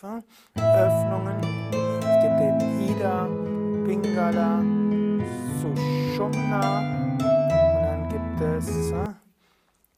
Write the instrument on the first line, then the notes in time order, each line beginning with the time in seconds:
steel-string acoustic guitar
0.56 A2 E4 E5
0.85 E3
1.14 A3
1.42 E3 D5
1.72 A3 C5
2.01 C4 E5
2.30 E3
2.59 A3 C5
2.88 G#2 G#4 B4
3.17 E3
3.46 G#3
3.74 E3
4.03 G#3 A4
4.32 B3 G#4
4.60 E3
4.91 G#3
5.19 B2 F4
5.48 D3
5.76 B3 B4
6.07 D3
6.33 B3 G5
6.62 D4 F5
6.92 C3
7.20 D3 E5
7.50 E2 E4 E5
7.80 E3
8.09 A3
8.37 E3
8.66 E2 G#4
8.95 E3